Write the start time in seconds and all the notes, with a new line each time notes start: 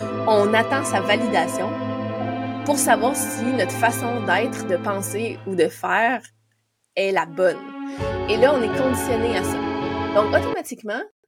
Already playing: A2 C4 B4 E5
0.02 G4
0.76 F4
1.13 E4
2.20 F4 C5 F5 G5
2.58 D4
3.66 G4
4.39 A4
7.28 C#4
7.98 F#1 F#2 A3 F#4 G#4 A4 C#5 G#5 C#6 G6, taiko
8.35 F#1 F#2 F#3 G#4 A4
8.53 F#2 A4
8.69 F#1 F#2 A4 C#5 E5
8.89 F#2 A4
9.06 F#1 F#2 G#4 A4, taiko
9.25 F#2 A4 C#5
9.42 F#1 F#2 E4 A4
9.61 F#2 G#4 A4
9.78 F#1 F#2 A4 C#5
9.97 F#2 A4
10.14 F#1 F#2 G#4 A4
10.34 F#2 A4 C#5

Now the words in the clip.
on attend sa validation pour savoir si notre façon d'être, de penser ou de faire est la bonne. Et là, on est conditionné à ça. Donc, automatiquement,